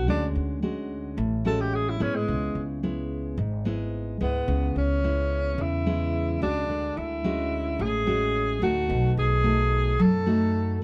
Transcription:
0.07 D2 D3 G#3 C#4 D4 F#4
0.35 D2
0.62 G#3 C#4 F#4
1.17 A1 A2
1.45 G#3 C#4 F#4 A4
1.61 G4
1.74 G#4
1.89 E4
2.00 G#2 G#3 B3 C#4 E4
2.15 G#3
2.28 C#2 C#3
2.55 C#2
2.83 G#3 B3 E4
3.38 G#1 G#2
3.65 G#3 B3 E4
4.21 C#2 G#3 B3 E4
4.48 C#2 C#3
4.76 C#2 C#4
5.04 G#3 B3 E4
5.58 E2 C#3 E4
5.86 G#3 B3 E4
6.42 C#2 G#3 D4 F#4
6.69 D2 D3
6.97 D2 E4
7.24 G#3 C#4 F#4
7.79 A1 A2 G#4
8.06 G#3 C#4 F#4
8.62 D2 A3 D#4 F#4
8.88 B1 B2
9.17 B1 G#4
9.44 A3 D#4 F#4
9.99 F#2 F#3 A4
10.26 A3 D#4 F#4

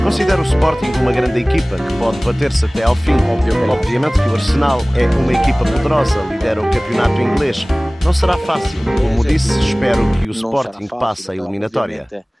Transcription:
Already playing: D2
0.00 D3 A3 C4 F4
0.08 snare
0.19 F#4, snare
0.29 C2 G4, kick, hi-hat pedal, ride
0.50 F3 B3 D4 A4, kick
0.61 G1 B4, kick, ride
0.82 G#4, snare
0.94 B1 G4, kick, hi-hat pedal, ride
1.14 F#4, ride
1.25 C2 E4, kick, ride
1.46 G4, kick
1.58 B1, kick, hi-hat pedal, ride
1.78 G3 C#4 F4, ride
1.89 A1, kick, ride
2.01 snare
2.12 snare
2.22 C2, kick, hi-hat pedal, ride
2.42 ride
2.54 D2, kick, ride
2.74 muted upright bass stroke, snare
2.86 D#2, kick, snare, hi-hat pedal, ride
3.06 F3 B3 D#4 G4, kick, ride
3.18 G2 F4, kick, ride
3.39 G#4, muted upright bass stroke, kick
3.50 B2 F3 B3 D#4, kick, hi-hat pedal, ride
3.55 B4
3.62 G2
3.71 F2 A4, ride
3.83 C3 A#4, kick, ride
4.03 C5, ride
4.15 G2 D5, kick, hi-hat pedal, ride
4.27 snare
4.35 D#5, snare, ride
4.47 D2 D#3 A#3, kick, ride
4.68 snare
4.79 C2, kick, hi-hat pedal, ride
4.99 F3 A#3 C#4, ride
5.12 G1, kick, ride
5.32 G5, snare
5.44 A#1 F5, kick, hi-hat pedal, ride
5.64 A#3 E4, snare
5.76 C2 E5, kick, ride
5.97 A#3 E4 C5
6.08 D#2 G#4, kick, hi-hat pedal, ride
6.28 E4, muted upright bass stroke
6.40 F2 D#4, kick, ride
6.63 G4
6.72 G#2 C5, kick, hi-hat pedal, ride
6.92 F3 G#3 D#4 G4 A4, snare, ride
7.04 G2 A#4, kick, ride
7.24 F3 G#3 D#4 G4
7.37 F2, kick, hi-hat pedal, ride
7.57 snare, ride
7.69 D#2 D#3 C#4 E4 G4, kick, ride
8.01 C#2, kick, hi-hat pedal, ride
8.21 A#4, ride
8.33 E2, kick, ride
8.44 snare
8.54 G4, snare
8.65 D#2, kick, hi-hat pedal, ride
8.76 C#2
8.86 A#1 G#3 C4 G4 A#4
8.97 G#1, kick, ride
9.17 muted upright bass stroke, kick
9.29 C2, kick, hi-hat pedal, ride
9.49 G#3 C4 G4 A#4, ride
9.61 G1, kick, ride
9.83 G4
9.93 F1 G#3 C4 G4 A#4, kick, hi-hat pedal, ride
10.13 ride

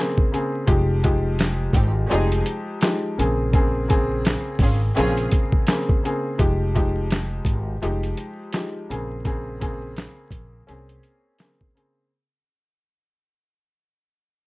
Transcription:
Already playing: C#3 A#3 C4 G#4
0.18 kick
0.32 C#3 A#3 C4 G#4, closed hi-hat
0.66 F1 F3 G#3 D#4 G4, kick, closed hi-hat
1.03 F3 G#3 D#4 G4, kick, closed hi-hat
1.39 snare, clap, closed hi-hat
1.73 G#1 C4 D#4 G4, kick, closed hi-hat
2.10 F1 F3 G#3 C4 D#4 G4 G#4, closed hi-hat
2.32 closed hi-hat
2.46 closed hi-hat
2.81 F3 G#3 D#4 G4, snare, clap, closed hi-hat
3.18 A#1 C#3 A#3 C4 G#4, closed hi-hat
3.53 C#3 A#3 C4 G#4, kick, closed hi-hat
3.88 C#3 A#3 C4 G#4, kick, closed hi-hat
4.25 snare, clap, closed hi-hat
4.59 G#1 C#4 F4 G#4, kick, open hi-hat
4.96 A#1 C#3 A#3 C4 C#4 F4 G#4, closed hi-hat
5.17 closed hi-hat
5.32 kick, closed hi-hat
5.52 kick
5.67 C#3 A#3 C4 G#4, snare, clap, closed hi-hat
5.89 kick
6.04 C#3 A#3 C4 G#4, closed hi-hat
6.38 F1 F3 G#3 D#4 G4, kick, closed hi-hat
6.74 F3 G#3 D#4 G4, kick, closed hi-hat
7.11 snare, clap, closed hi-hat
7.45 G#1, kick, closed hi-hat
7.81 F1 F3 G#3 D#4 G4, closed hi-hat
8.03 closed hi-hat
8.17 closed hi-hat
8.53 F3 G#3 D#4 G4, snare, clap, closed hi-hat
8.89 A#1 C#3 A#3 C4 G#4, closed hi-hat
9.25 C#3 A#3 C4 G#4, kick, closed hi-hat
9.60 C#3 A#3 C4 G#4, kick, closed hi-hat
9.96 snare, clap, closed hi-hat
10.31 A#1, kick, closed hi-hat
10.67 C2 A#3 C4 C#4 G#4, closed hi-hat
10.89 closed hi-hat
11.03 closed hi-hat
11.38 C#3 A#3 C4 G#4, snare, clap, closed hi-hat
11.61 kick
11.75 C#3 A#3 C4 G#4, closed hi-hat

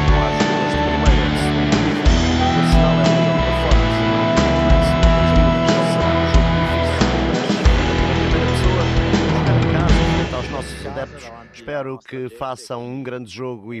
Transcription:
Already playing: D2 D3 F#3 A3 D4 C#5
0.08 A3 D4 F#4 A4 D5, kick
0.40 D3 A3 D4 F#4, snare, clap, ride bell
0.73 D2 A3 D4 F#4
1.05 D2 D3 A3 D4, kick, ride bell
1.10 F#4
1.40 D2 A3 D4 F#4
1.72 A1 D3 A3 D4, snare, clap, ride bell
1.76 F#4
1.89 snare
2.05 E2 B2 E3 G3 B3 E4 B4, kick, crash
2.39 E2 B2 E3 G3 B3 E4 E5 G5
2.55 E3
2.72 E3 G3 B3 E4 B4 E5, kick, snare
3.05 E2 B2 E3 G3 B3 E4, snare, clap, ride bell
3.37 B1 B2 E3 G3 B3 E4
3.42 E2
3.71 A2 E3 G3 B3 E4 B4, kick, ride bell
3.75 E5
4.06 E3 G3 B3 E4
4.37 C#2 E2 B2 E3 G3 B3 E4, snare, clap, ride bell
4.54 snare
4.69 E2 B2 E3 G3 B3 C4 E4 F4 G#4 C5, kick
4.93 B3 E4 G4 B4
5.03 E2 B2 E3 G3 B3 E4, kick, ride bell
5.20 E2
5.35 E3 G3 B3 E4, kick
5.67 E2 B2 E3 G3 B3 E4, snare, clap, ride bell
6.00 E2 B2 E3 G3 B3 E4, clap
6.33 E2 E3 G3 B3 E4, kick, ride bell
6.66 E2 E3 G3 B3 E4
7.00 B1 E2 B2 E3 G3 B3 E4, snare, clap, ride bell
7.33 E3 G3 B3 E4, snare
7.49 snare
7.63 E1 E2 B2 G3 B3 E4 B4, kick, clap, crash
7.68 E3 G3 B3
7.72 E4
7.98 kick, crash
8.15 crash
8.31 kick, crash
8.48 crash
8.64 kick, crash
8.80 crash
8.97 kick, crash
9.13 snare
9.29 high tom
9.47 mid tom
9.62 mid tom
9.80 floor tom
9.87 E1 E2 B2 E3 G3 B3 E4 B4, kick, snare, crash
9.93 G3 B3 E4

